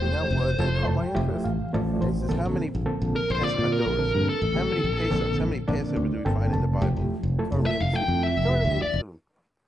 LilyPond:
<<
  \new Staff \with { instrumentName = "Lead electric guitar" } { \time 4/4 \key f \major \tempo 4 = 106 c''4. r2 r8 | r4. bes'16 c''16 d''8 bes'4 a'8~ | a'4. r2 r8 | r4. e''16 f''16 g''8 e''4 d''8 | }
  \new Staff \with { instrumentName = "Reed electric piano" } { \time 4/4 \key f \major <f a e' g'>8 r8 <f a e' a'>8 a''16 g''16 <f a e' g' e''>8 f''8 <f a e' a' d''>8 c''8 | <d bes c' a'>8 r8 <d bes c' a'>8 r8 <d bes c' f'>8 r8 <d bes c' a'>8 r8 | <d bes c' g'>8 r8 <d bes c' a'>8 r8 <d bes c' d'>8 d''8 <d bes c' a' g''>8 a''8 | <f a e' g'>8 r8 <f a e' a'>8 r8 <f a e' a'>8 r8 <f a e' g'>8 r8 | }
  \new Staff \with { instrumentName = "Fingered electric bass" } { \clef bass \time 4/4 \key f \major e,,16 r16 f,,8 f,,8 f,,16 r16 f,,16 r16 a,,16 r16 a,,8 a,,8 | bes,,16 bes,,16 r16 bes,,16 r16 bes,,16 r16 bes,,16 r16 bes,8 bes,,8 g,16 r16 a,,16~ | a,,16 r16 bes,,8 bes,,8 bes,,16 r16 bes,,16 r16 d,16 r16 g,,8 f,,8 | f,,16 f,,16 r16 f,,16 r16 f,,16 r16 f,,16 r16 f,8 f,,8 d,16 r16 e,,16 | }
>>